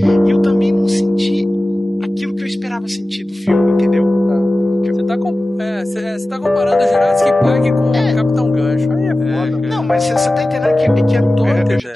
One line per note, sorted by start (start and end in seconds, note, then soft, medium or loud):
0.03 3.45 G3 medium
0.03 3.46 D4 medium
0.03 3.46 F4 medium
0.09 3.47 A#4 medium
3.48 7.38 G3 medium
3.48 7.39 F4 medium
3.48 6.42 G#4 medium
3.53 6.43 B4 medium
6.45 6.71 G#4 medium
6.45 6.71 D5 medium
6.72 6.94 B4 medium
6.72 6.93 F5 medium
6.94 7.20 D5 medium
6.94 7.20 G5 medium
7.21 7.68 G#4 medium
7.21 7.68 D5 medium
7.41 10.83 C3 medium
7.41 10.84 A#3 medium
7.41 10.84 D#4 medium
7.47 9.87 C5 medium
9.90 10.15 C5 medium
9.90 10.15 F5 medium
10.16 10.63 D5 medium
10.16 10.63 G5 medium
10.65 11.12 A#4 medium
10.65 11.12 D#5 medium
10.87 11.80 A2 medium
10.87 11.80 G#3 medium
10.87 11.80 C#4 medium
10.87 11.80 B4 medium